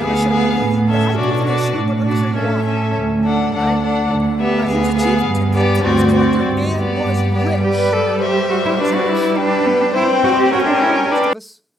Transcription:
0.02 D2 B3 G#4 F5
0.30 B3 G#4 F5
0.60 A2
0.89 C#4 A4 E5
1.18 B2 D4 F#4 D5
1.46 D4 F#4 D5
1.76 A2
2.05 D4 F#4 D5
2.36 A2 C#4 A4 E5
2.65 C#4 A4 E5
2.95 D2
3.24 D4 A4 F#5
3.53 D2 D4 A4 F#5
3.83 D4 A4 F#5
4.12 D2
4.40 B3 G4 E5
4.68 D2 B3 G#4 F5
4.97 B3 G#4 F5
5.26 G2
5.54 B3 G4 D5
5.84 D2 C4 F#4 D5
6.13 C4 F#4 D5
6.44 G2
6.73 B3 G4 D5
7.04 G2
7.34 B3 G4 D5
7.63 G3 G4 B4 D5
7.79 B4
7.93 A4
8.22 G4 C5 E5
8.50 F#4
8.65 E4
8.79 D4 B4 D5
8.94 F#4
9.08 E4
9.37 D4 B4 G5
9.66 B3
9.81 D4
9.94 C4 E4 C5 G5
10.24 F#4
10.39 G4
10.51 C#4 F#4 A#4 G5
10.67 D4
10.81 E4
11.11 D4 B4 G5

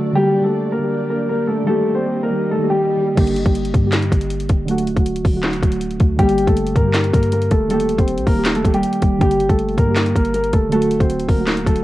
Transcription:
Already playing: D3 F#3 A3 D4 F#4 A4 D5
0.00 F#4
0.13 D3 G3 A#3 G4, swell
0.18 G4
0.41 D3 G3 A3 A#3 A4
0.46 G4
0.72 A#3 A#4
0.78 D3 G3 A#3
0.84 G4
1.10 A#3 A#4
1.29 A#3 A#4
1.47 A3 A4
1.64 D#3 G3 A3 A#3 D#4 A4 D#5
1.69 G4
1.92 D#3 G3 A#3 C4 C5
1.97 G4
2.23 A#3 A#4
2.30 D#3 G3 A#3
2.35 G4
2.51 A3 A4
2.58 D#3 G3 A#3
2.64 G4
2.70 G3 G4
2.96 D#3 G3 A#3
3.02 G4
3.15 G1 D3 G3 A#3, kick, closed hi-hat, crash
3.20 G4
3.27 closed hi-hat
3.36 closed hi-hat
3.43 G1 D3 G3 A#3, kick, closed hi-hat
3.48 G4
3.55 closed hi-hat
3.65 closed hi-hat
3.74 G2, kick, closed hi-hat
3.81 D3 G3 A#3
3.87 G4
3.92 snare, clap, closed hi-hat
4.02 closed hi-hat
4.12 G1, kick, closed hi-hat
4.21 closed hi-hat
4.30 closed hi-hat
4.40 closed hi-hat
4.49 D1, kick, closed hi-hat
4.65 D3 F#3 A3, closed hi-hat
4.71 F#4
4.78 closed hi-hat
4.87 closed hi-hat
4.94 D1 D3 F#3 A3, kick, closed hi-hat
5.00 F#4
5.06 closed hi-hat
5.16 closed hi-hat
5.25 D1, kick, open hi-hat
5.31 D3 F#3 A3
5.37 F#4
5.43 snare, clap, closed hi-hat
5.53 closed hi-hat
5.60 D1 D3 F#3 A3, kick, closed hi-hat
5.65 F#4
5.72 closed hi-hat
5.81 closed hi-hat
5.91 closed hi-hat
5.97 D2 D3 F#3 A3, kick, closed hi-hat
6.03 F#4
6.16 G1 D3 G3 A#3 G4, kick, closed hi-hat
6.22 G4
6.29 closed hi-hat
6.38 closed hi-hat
6.45 G1 D3 G3 A3 A#3 A4, kick, closed hi-hat
6.50 G4
6.57 closed hi-hat
6.67 closed hi-hat
6.76 G2 A#3 A#4, kick, closed hi-hat
6.82 D3 G3 A#3
6.88 G4
6.94 snare, clap, closed hi-hat
7.04 closed hi-hat
7.14 G2 A#3 A#4, kick, closed hi-hat
7.23 closed hi-hat
7.32 A#3 A#4, closed hi-hat
7.42 closed hi-hat
7.51 D#1 A3 A4, kick, closed hi-hat
7.68 D#3 G3 A3 A#3 A4, closed hi-hat
7.73 G4
7.80 closed hi-hat
7.89 closed hi-hat
7.96 D#1 D#3 G3 A#3 C4 C5, kick, closed hi-hat
8.01 G4
8.08 closed hi-hat
8.17 A#1, closed hi-hat
8.27 D#1 A#3 A#4, kick, open hi-hat
8.33 D#3 G3 A#3
8.39 G4
8.45 snare, clap, closed hi-hat
8.55 A3 A4, closed hi-hat
8.62 D#1 D#3 G3 A#3, kick, closed hi-hat
8.67 G4
8.74 G3 G4, closed hi-hat
8.83 closed hi-hat
8.93 closed hi-hat
9.00 D#1 D#3 G3 A#3, kick, closed hi-hat
9.06 G4
9.18 G1 D3 G3 A#3 G4, kick, closed hi-hat
9.24 G4
9.31 closed hi-hat
9.40 closed hi-hat
9.47 G1 D3 G3 A3 A#3 A4, kick, closed hi-hat
9.52 G4
9.59 closed hi-hat
9.69 closed hi-hat
9.78 G2 A#3 A#4, kick, closed hi-hat
9.85 D3 G3 A#3
9.90 G4
9.96 snare, clap, closed hi-hat
10.06 closed hi-hat
10.15 G1 A#3 A#4, kick, closed hi-hat
10.25 closed hi-hat
10.34 A#3 A#4, closed hi-hat
10.44 closed hi-hat
10.53 D1 A3 A4, kick, closed hi-hat
10.69 D3 F#3 A3 A4, closed hi-hat
10.73 A3 F#4
10.82 closed hi-hat
10.91 closed hi-hat
10.98 D1 D3 F#3 A3 C4 C5, kick, closed hi-hat
11.03 F#4
11.10 closed hi-hat
11.20 closed hi-hat
11.29 D1 A#3 A#4, kick, open hi-hat
11.35 D3 F#3 A3
11.41 F#4
11.47 snare, clap, closed hi-hat
11.57 closed hi-hat
11.64 D1 D3 F#3 A3 A4, kick, closed hi-hat
11.69 F#4
11.76 closed hi-hat

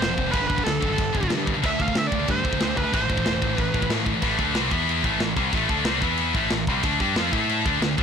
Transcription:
0.00 F1 C5, snare, china
0.09 F2 C3
0.17 F1 F2 C3, kick
0.26 F2 C3
0.32 G1 G2 D3 G3 B4, kick, china
0.41 G2 D3
0.48 G1 G2 D3 B4, kick
0.56 G2 D3, kick
0.63 D2 G2 D3 A4, snare, china
0.81 G1 G2 D3, kick
0.89 G2 D3
0.96 G1 G2 D3, kick, china
1.13 G1 G2 D3, kick
1.20 G2 D3, kick
1.29 G2 D3, snare, china
1.37 G2 D3
1.46 G2 D3, kick
1.54 G2 D3
1.62 D2 D3 A3 D4 E5, kick, china
1.71 D3 A3
1.79 D2 D3 A3 F5, kick
1.88 D3 A3, kick
1.95 D3 A3 E5, snare, china
2.07 D5
2.11 D2 D3 A3, kick
2.19 D3 A3
2.27 G2 D3 A3 C5, kick, china
2.44 D2 D3 A3, kick
2.52 D3 A3, kick
2.60 D2 D3 A3, snare, china
2.67 D3 A3
2.75 D2 D3 A3 B4, kick
2.84 D3 A3
2.92 A1 A2 E3 A3 C5, kick, china
3.00 A2 E3
3.08 A1 A2 E3, kick
3.17 A2 E3, kick
3.25 E1 A2 E3, snare, china
3.42 A1 A2 E3, kick
3.49 A2 E3
3.57 A1 A2 E3 B4, kick, china
3.74 A1 A2 E3, kick
3.82 A2 E3, kick
3.90 A2 E3, snare, china
3.97 A2 E3
4.05 A2 E3, kick
4.14 A2 E3
4.22 A1 A2 E3 A3, kick, crash
4.39 D2 D3 A3 D4, kick
4.54 C2 C3 G3 C4, snare, crash
4.71 E2 E3 B3 E4, kick
4.89 crash
5.04 A1 A2 E3 A3, kick
5.19 A1 A2 E3, snare, crash
5.36 C2 C3 G3 C4, kick
5.53 A1 A2 E3 A3, kick, crash
5.69 D2 D3 A3 D4, kick
5.85 C2 C3 G3 C4, snare, crash
6.02 E2 E3 B3 E4, kick
6.18 crash
6.34 A1 A2 E3 A3, kick
6.50 A1 A2 E3, snare, crash
6.67 C2 C3 G3 C4, kick
6.83 D2 D3 A3 D4, kick, crash
7.00 G2 G3 D4 G4, kick
7.16 F2 F3 C4 F4, snare, crash
7.33 A2 A3 E4 A4, kick
7.50 crash
7.65 D2 D3 A3 D4, kick
7.81 D2 D3 A3, snare, crash
7.97 F2 F3 C4 F4, kick

